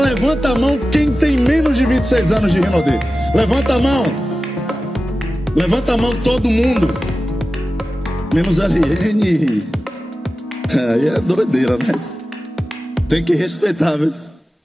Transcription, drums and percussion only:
0.04 kick, closed hi-hat
0.10 closed hi-hat
0.17 finger snap
0.30 closed hi-hat
0.43 closed hi-hat
0.56 kick, snare, closed hi-hat
0.64 closed hi-hat
0.69 finger snap
0.73 closed hi-hat
0.82 closed hi-hat
0.95 kick, closed hi-hat, mid tom
1.07 closed hi-hat, mid tom
1.20 finger snap
1.27 finger snap, closed hi-hat
1.38 finger snap
1.46 kick, closed hi-hat
1.66 snare, closed hi-hat
1.85 closed hi-hat
1.98 kick, closed hi-hat
2.04 closed hi-hat
2.11 closed hi-hat
2.17 finger snap, closed hi-hat
2.24 closed hi-hat
2.37 kick, closed hi-hat
2.50 closed hi-hat, mid tom
2.63 finger snap, snare, closed hi-hat
2.76 closed hi-hat
2.88 kick, closed hi-hat
3.01 finger snap, closed hi-hat, mid tom
3.14 closed hi-hat, mid tom
3.21 mid tom
3.27 closed hi-hat, mid tom
3.34 mid tom
3.40 kick, closed hi-hat
3.53 finger snap
3.57 finger snap
3.62 finger snap
3.66 snare, closed hi-hat
3.79 kick, closed hi-hat
3.92 closed hi-hat
4.05 finger snap, closed hi-hat
4.07 closed hi-hat
4.10 closed hi-hat
4.12 closed hi-hat
4.15 closed hi-hat
4.18 closed hi-hat
4.31 closed hi-hat
4.44 finger snap, closed hi-hat
4.57 closed hi-hat
4.69 snare, closed hi-hat
4.82 closed hi-hat
4.87 closed hi-hat
4.91 closed hi-hat
4.95 kick, closed hi-hat
5.00 closed hi-hat
5.04 closed hi-hat
5.08 closed hi-hat
5.21 finger snap, closed hi-hat
5.34 closed hi-hat
5.47 kick, closed hi-hat
5.60 finger snap, closed hi-hat
5.73 snare, closed hi-hat
5.86 closed hi-hat
5.99 kick, closed hi-hat
6.12 finger snap, closed hi-hat
6.25 closed hi-hat
6.37 kick, closed hi-hat
6.57 closed hi-hat
6.63 finger snap
6.76 snare, closed hi-hat
6.83 snare
6.89 kick, snare, closed hi-hat
6.96 kick, snare
7.02 finger snap, kick, closed hi-hat
7.09 kick
7.15 closed hi-hat
7.28 closed hi-hat
7.41 kick, closed hi-hat
7.54 finger snap, closed hi-hat
7.67 closed hi-hat
7.80 kick, snare, closed hi-hat
7.93 closed hi-hat
8.01 closed hi-hat
8.06 finger snap, closed hi-hat
8.18 closed hi-hat
8.31 kick, closed hi-hat
8.44 finger snap, closed hi-hat
8.57 closed hi-hat
8.70 closed hi-hat
8.83 kick, snare, closed hi-hat
8.92 kick
8.96 finger snap, closed hi-hat
9.00 kick
9.09 closed hi-hat
9.22 kick, closed hi-hat
9.35 closed hi-hat
9.48 finger snap, closed hi-hat
9.61 closed hi-hat
9.74 kick, closed hi-hat
9.87 finger snap, snare, closed hi-hat
9.90 closed hi-hat
9.93 closed hi-hat
9.96 closed hi-hat
10.00 closed hi-hat
10.12 closed hi-hat
10.25 kick, closed hi-hat
10.38 closed hi-hat
10.51 finger snap, closed hi-hat
10.64 kick, closed hi-hat
10.77 closed hi-hat
10.90 closed hi-hat
11.03 closed hi-hat
11.16 kick, closed hi-hat
11.22 closed hi-hat
11.29 closed hi-hat
11.35 closed hi-hat
11.42 closed hi-hat
11.55 closed hi-hat
11.68 kick, closed hi-hat
11.76 closed hi-hat
11.81 finger snap, closed hi-hat
11.85 closed hi-hat
11.94 snare, closed hi-hat
12.02 closed hi-hat
12.07 closed hi-hat
12.11 closed hi-hat
12.15 closed hi-hat
12.19 closed hi-hat
12.24 closed hi-hat
12.32 finger snap, closed hi-hat
12.45 closed hi-hat
12.58 kick, closed hi-hat
12.71 finger snap, closed hi-hat
12.84 closed hi-hat
12.97 kick

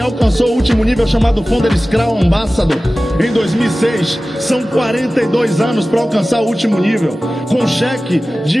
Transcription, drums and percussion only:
0.10 closed hi-hat
0.21 kick, closed hi-hat
0.34 high conga
0.46 open hi-hat
0.60 closed hi-hat
0.71 kick, clap, closed hi-hat
0.96 open hi-hat, high conga
1.10 closed hi-hat
1.21 kick, closed hi-hat
1.46 open hi-hat
1.59 closed hi-hat, high conga
1.71 kick, clap, closed hi-hat
1.96 open hi-hat, low conga
2.10 closed hi-hat
2.21 kick, closed hi-hat
2.35 high conga
2.46 open hi-hat
2.60 closed hi-hat
2.71 clap, closed hi-hat
2.84 closed hi-hat, low conga
2.96 open hi-hat, high conga
3.10 closed hi-hat
3.21 crash, shaker
3.47 shaker
3.60 shaker
3.72 shaker
3.97 shaker
4.10 shaker
4.22 shaker
4.47 shaker
4.60 shaker
4.72 shaker
4.97 shaker
5.10 shaker
5.22 shaker
5.47 shaker
5.60 shaker
5.72 shaker
5.97 shaker
6.10 shaker
6.22 shaker
6.47 shaker
6.60 shaker
6.72 shaker
6.97 shaker
7.10 shaker
7.22 shaker
7.47 shaker
7.60 shaker
7.72 shaker
7.97 shaker
8.10 shaker
8.22 shaker

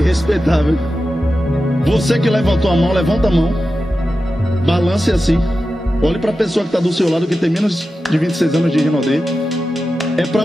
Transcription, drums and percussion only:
7.07 closed hi-hat
7.32 closed hi-hat
7.56 closed hi-hat
7.81 closed hi-hat
8.05 finger snap, closed hi-hat
8.29 closed hi-hat
8.54 closed hi-hat
8.78 closed hi-hat
9.03 closed hi-hat
9.27 closed hi-hat
9.51 closed hi-hat
9.76 closed hi-hat
10.00 finger snap, closed hi-hat
10.24 closed hi-hat

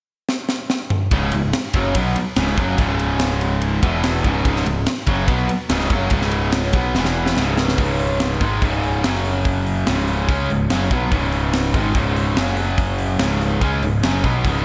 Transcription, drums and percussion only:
0.29 snare
0.49 snare
0.70 snare
0.90 mid tom
1.11 kick, ride
1.32 ride
1.53 snare, ride
1.73 kick, ride
1.95 kick, ride
2.16 ride
2.36 snare, ride
2.57 kick, ride
2.78 kick, ride
2.99 ride
3.19 snare, ride
3.41 ride
3.62 ride
3.83 kick, ride
4.04 snare, ride
4.24 kick, ride
4.45 kick, ride
4.56 snare
4.66 ride
4.86 snare, ride
5.06 kick, ride
5.28 kick, ride
5.49 ride
5.69 snare, ride
5.80 snare
5.90 kick, ride
6.10 kick, ride
6.21 snare
6.31 ride
6.52 snare, ride
6.73 kick, ride
6.95 snare
7.05 snare
7.26 snare
7.37 snare
7.58 snare
7.68 snare
7.78 kick, open hi-hat
7.99 open hi-hat
8.20 snare, open hi-hat
8.41 kick, open hi-hat
8.62 kick, open hi-hat
8.83 open hi-hat
9.04 snare, open hi-hat
9.25 open hi-hat
9.45 kick, open hi-hat
9.66 open hi-hat
9.87 snare, open hi-hat
10.08 open hi-hat
10.29 kick, open hi-hat
10.50 open hi-hat
10.70 snare, open hi-hat
10.91 kick, open hi-hat
11.12 kick, open hi-hat
11.32 open hi-hat
11.53 snare, open hi-hat
11.74 kick, open hi-hat
11.95 kick, open hi-hat
12.16 open hi-hat
12.37 snare, open hi-hat
12.57 open hi-hat
12.78 kick, open hi-hat
12.98 open hi-hat
13.19 snare, open hi-hat
13.41 open hi-hat
13.61 kick, open hi-hat
13.83 open hi-hat
14.03 snare, open hi-hat
14.24 kick, open hi-hat
14.45 kick, open hi-hat

